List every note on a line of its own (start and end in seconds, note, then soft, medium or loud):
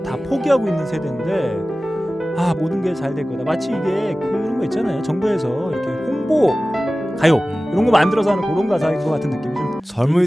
0.00 0.15 E3 soft
0.00 0.11 G3 soft
0.00 0.24 E4 soft
0.00 0.29 G4 soft
0.00 0.42 B4 medium
0.16 0.66 E3 soft
0.29 0.49 G4 soft
0.41 0.62 G3 soft
0.41 0.67 G5 medium
0.55 0.67 E4 soft
0.67 1.17 F#3 soft
0.67 0.80 D#5 medium
0.79 1.00 F#4 soft
0.79 1.18 B4 medium
0.92 1.13 A3 soft
1.05 1.18 D#4 soft
1.19 1.68 E3 soft
1.19 1.31 B4 medium
1.32 1.52 G4 soft
1.32 1.69 A4 medium
1.43 1.64 G3 soft
1.56 1.77 E4 soft
1.69 2.19 E3 soft
1.69 1.82 G4 medium
1.82 2.03 G4 soft
1.82 2.20 A4 medium
1.96 2.16 G3 soft
2.08 2.28 E4 soft
2.20 2.69 E3 soft
2.20 2.71 B4 medium
2.32 2.53 G4 soft
2.45 2.65 G3 soft
2.57 2.70 E4 soft
2.70 3.20 C3 soft
2.70 3.46 G4 medium
2.83 3.03 E4 soft
2.95 3.16 C4 soft
3.09 3.29 G3 soft
3.21 3.70 C3 soft
3.34 3.54 E4 soft
3.46 3.67 C4 soft
3.46 3.72 E5 medium
3.59 3.72 G3 soft
3.72 4.20 D3 soft
3.72 3.85 B4 medium
3.85 4.05 F4 soft
3.85 4.20 A4 medium
3.97 4.17 D4 soft
4.09 4.22 G3 soft
4.21 4.70 C3 soft
4.21 4.34 A4 medium
4.33 4.54 E4 soft
4.33 4.71 G4 medium
4.47 4.67 C4 soft
4.59 4.79 G3 soft
4.71 5.20 C3 soft
4.71 4.84 F#4 medium
4.83 5.04 E4 soft
4.83 5.22 G4 medium
4.97 5.18 C4 soft
5.09 5.30 G3 soft
5.22 5.71 C3 soft
5.22 5.73 A4 medium
5.36 5.56 E4 soft
5.48 5.68 C4 soft
5.61 5.73 G3 soft
5.73 6.23 C3 medium
5.73 6.49 C5 medium
5.87 6.07 E4 soft
5.99 6.19 G3 soft
6.12 6.31 A3 soft
6.24 6.73 C3 soft
6.37 6.57 E4 soft
6.48 6.69 G3 soft
6.48 6.74 A5 medium
6.62 6.74 A3 soft
6.74 7.25 C#3 medium
6.74 6.87 E5 medium
6.87 7.08 E4 soft
6.87 7.26 C#5 medium
7.01 7.21 G3 soft
7.13 7.26 A#3 soft
7.27 7.76 D3 medium
7.27 8.03 F#5 medium
7.40 7.60 A4 soft
7.53 7.73 A3 soft
7.66 7.86 D4 soft
7.78 8.27 D3 soft
7.90 8.10 A4 soft
8.03 8.23 A3 soft
8.03 8.28 D6 medium
8.17 8.29 D4 soft
8.28 8.79 G3 medium
8.28 8.41 B5 medium
8.43 8.62 G4 soft
8.43 8.80 G5 medium
8.56 8.75 B3 soft
8.69 8.80 D4 soft
8.81 9.30 D3 medium
8.81 9.58 D5 medium
8.95 9.14 F#4 soft
9.07 9.27 A3 soft
9.20 9.40 C4 soft
9.32 9.80 D3 soft
9.44 9.65 F#4 soft
9.56 9.77 A3 soft
9.56 9.80 B5 medium
9.71 9.80 C4 soft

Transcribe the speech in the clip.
다 네네. 포기하고 있는 음. 세대인데 아 모든 게잘될 거다 마치 이게 그런 거 있잖아요 정부에서 이렇게 홍보 가요 음. 이런 거 만들어서 하는 그런 가사인 것 같은 느낌이 좀 젊은이들